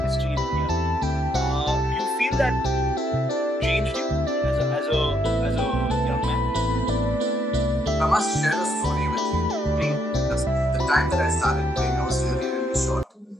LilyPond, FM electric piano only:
\new Staff \with { instrumentName = "FM electric piano" } { \time 4/4 \key c \lydian \tempo 4 = 92 <c' e' g'>8 <c' e' g'>8 <c' e' g'>8 <c' e' a'>8 <c' e' g'>8 <c' e' g'>8 <c' e' fis'>8 <c' e' g'>8 | <c' e' g'>8 <c' e' a'>8 <c' e' a'>8 <c' e' a'>8 <c' e' g'>8 <c' e' g'>8 <c' e' g'>8 <c' e' g'>8 | <a b c' e' b'>8 <a b c' e' b'>8 <a b c' e' b'>8 <a b c' e' c''>8 <a b c' e' b'>8 <a b c' e' b'>8 <a b c' e' b'>8 <a b c' e' b'>8 | <a d' g'>8 <a d' e'>8 <a d' g'>8 <a d' fis'>8 <a d' g'>8 <a d' g'>8 <a d' g'>8 <c' e' g'>8~ |
<c' e' g'>8 <c' e' fis'>8 <c' e' g'>8 <c' e' g'>8 <c' e' g'>8 <c' e' fis'>8 <c' e' g'>8 <c' e' g'>8 | }